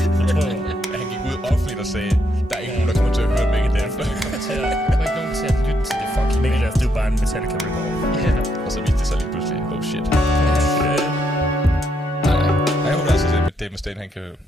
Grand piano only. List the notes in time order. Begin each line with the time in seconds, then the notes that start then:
Already playing: G3 D4 F#4
2.95 G3 B3 D4
3.30 D#5
3.36 E5
4.63 F#5
5.06 E5
5.90 G5
8.02 E3 A3 C#4
10.12 D3 D4 F#4
10.16 C#5
12.23 D3 D4 F#4
12.28 B4
12.34 C#5
13.08 E3 D4 F#4
13.12 G4